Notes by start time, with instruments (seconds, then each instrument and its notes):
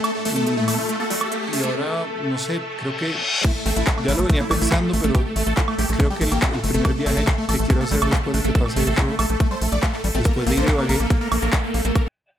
Already playing: synth drone A3 A4, riser
0.04 acid bass A3, supersaw synth A4, closed hi-hat, high woodblock
0.15 supersaw synth A3
0.25 analog synth bass A1, acid bass A3, supersaw synth A3, open hi-hat
0.36 analog synth bass A1, acid bass A3, supersaw synth A4, closed hi-hat
0.47 supersaw synth A3, closed hi-hat
0.57 acid bass A3, supersaw synth A3
0.68 analog synth bass A1, acid bass A3, supersaw synth A4, open hi-hat, high woodblock
0.78 analog synth bass A1, supersaw synth A3, open hi-hat
0.89 acid bass A3, supersaw synth A3, closed hi-hat
1.00 acid bass A#3, supersaw synth A4
1.10 analog synth bass A1, acid bass G3, supersaw synth A3, open hi-hat
1.21 analog synth bass A1, acid bass A3, supersaw synth A4, high woodblock
1.32 supersaw synth A3, acid bass A#3, closed hi-hat
1.42 supersaw synth A3
1.53 analog synth bass A1, acid bass A3, open hi-hat
1.64 analog synth bass A1, supersaw synth A3, acid bass A3, closed hi-hat
2.59 reverse cymbal
3.44 acid bass A3, synth drone A3 A4, supersaw synth E4, kick, closed hi-hat, crash
3.55 supersaw synth A3
3.66 analog synth bass A1, acid bass A3, supersaw synth A3, wobble bass C4, open hi-hat
3.76 analog synth bass A1, acid bass A3, wobble bass D4, supersaw synth E4, closed hi-hat
3.87 supersaw synth A3, kick, clap, closed hi-hat
3.98 supersaw synth A3, acid bass A3, high woodblock
4.08 analog synth bass A1, acid bass A3, supersaw synth E4, open hi-hat
4.19 analog synth bass A1, supersaw synth A3, closed hi-hat
4.30 supersaw synth A3, acid bass A3, kick, closed hi-hat
4.40 acid bass A#3, supersaw synth E4
4.51 analog synth bass A1, acid bass G3, supersaw synth A3, open hi-hat, high woodblock
4.61 analog synth bass A1, acid bass A3, supersaw synth E4, closed hi-hat
4.72 supersaw synth A3, acid bass A#3, kick, clap, closed hi-hat
4.83 supersaw synth A3
4.93 analog synth bass A1, acid bass A3, open hi-hat
5.04 analog synth bass A1, supersaw synth A3, acid bass A3, closed hi-hat
5.15 acid bass A3, supersaw synth G4, kick, closed hi-hat, high woodblock
5.25 supersaw synth A3
5.36 analog synth bass A1, supersaw synth A3, acid bass A3, open hi-hat
5.47 analog synth bass A1, acid bass A3, supersaw synth A4, closed hi-hat
5.57 supersaw synth A3, acid bass E4, kick, clap, closed hi-hat
5.68 acid bass A3, supersaw synth A3, high woodblock
5.79 analog synth bass A#1, acid bass A3, supersaw synth G4, open hi-hat
5.89 analog synth bass A#1, supersaw synth A3, closed hi-hat
6.00 acid bass A3, supersaw synth A3, kick, closed hi-hat
6.10 acid bass G3, supersaw synth G4
6.21 analog synth bass A1, supersaw synth A3, open hi-hat
6.32 analog synth bass A1, acid bass A#3, supersaw synth G4, closed hi-hat, high woodblock
6.42 supersaw synth A3, acid bass C4, kick, clap, closed hi-hat
6.53 supersaw synth A3, clap
6.64 analog synth bass G1, acid bass A3, open hi-hat
6.74 analog synth bass G1, supersaw synth A3, acid bass A3, closed hi-hat
6.85 acid bass A3, supersaw synth A4, kick, closed hi-hat, high woodblock
6.95 supersaw synth A3
7.06 analog synth bass A1, supersaw synth A3, acid bass A3, wobble bass C4, open hi-hat
7.17 analog synth bass A1, acid bass A3, supersaw synth A4, closed hi-hat
7.27 supersaw synth A3, kick, clap, closed hi-hat
7.38 acid bass A3, supersaw synth A3
7.49 analog synth bass A1, acid bass A3, supersaw synth A4, open hi-hat, high woodblock
7.59 analog synth bass A1, supersaw synth A3, closed hi-hat
7.70 acid bass A3, supersaw synth A3, kick, closed hi-hat
7.81 acid bass A#3, supersaw synth A4
7.91 analog synth bass A1, acid bass G3, supersaw synth A3, open hi-hat
8.02 analog synth bass A1, acid bass A3, supersaw synth A4, closed hi-hat, high woodblock
8.13 supersaw synth A3, acid bass A#3, kick, clap, closed hi-hat
8.23 supersaw synth A3
8.34 analog synth bass A1, acid bass A3, wobble bass D4, open hi-hat
8.44 analog synth bass A1, supersaw synth A3, acid bass A3, closed hi-hat
8.55 acid bass A3, supersaw synth A4, kick, closed hi-hat
8.66 supersaw synth A3, wobble bass C4, high woodblock
8.76 analog synth bass A1, supersaw synth A3, acid bass A3, open hi-hat
8.87 analog synth bass A1, acid bass A3, supersaw synth A4, closed hi-hat
8.98 supersaw synth A3, acid bass E4, kick, clap, closed hi-hat
9.08 supersaw synth A3, acid bass A3
9.19 analog synth bass A#1, acid bass A3, supersaw synth A4, open hi-hat, high woodblock
9.30 analog synth bass A#1, supersaw synth A3, closed hi-hat
9.40 acid bass A3, supersaw synth A3, kick, closed hi-hat
9.51 acid bass G3, supersaw synth C5
9.61 analog synth bass A#1, supersaw synth A3, open hi-hat
9.72 analog synth bass A#1, acid bass A3, supersaw synth D5, closed hi-hat
9.83 supersaw synth A3, acid bass A3, kick, clap, closed hi-hat, high woodblock
9.93 supersaw synth A3, clap
10.04 analog synth bass A1, acid bass G3, open hi-hat
10.15 analog synth bass A1, supersaw synth A3, acid bass C4, closed hi-hat
10.25 acid bass A#3, supersaw synth A#4, kick, closed hi-hat
10.36 supersaw synth A#3
10.47 analog synth bass A#1, supersaw synth A#3, acid bass A#3, wobble bass C4, open hi-hat
10.57 analog synth bass A#1, acid bass A#3, wobble bass D4, supersaw synth C5, closed hi-hat
10.68 supersaw synth A#3, kick, clap, closed hi-hat
10.78 supersaw synth A#3, acid bass A#3, high woodblock
10.89 analog synth bass A#1, acid bass A#3, supersaw synth A#4, open hi-hat
11.00 analog synth bass A#1, supersaw synth A#3, closed hi-hat
11.10 supersaw synth A#3, acid bass A#3, kick, closed hi-hat
11.21 acid bass A#3, supersaw synth A#4
11.32 analog synth bass A#1, acid bass A3, supersaw synth A#3, open hi-hat, high woodblock
11.42 analog synth bass A#1, acid bass A#3, supersaw synth A#4, closed hi-hat
11.53 supersaw synth A#3, acid bass C4, kick, clap, closed hi-hat
11.64 supersaw synth A#3
11.74 analog synth bass A#1, acid bass A#3, open hi-hat
11.85 analog synth bass A#1, acid bass A#3, supersaw synth A#3, closed hi-hat
11.95 acid bass A#3, supersaw synth A#4, kick, closed hi-hat, high woodblock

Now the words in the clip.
Y, y ahora, no sé, creo que ya lo venía pensando, pero creo que el, el primer viaje que quiero hacer después de que pase eso, después de ir a Ibagué,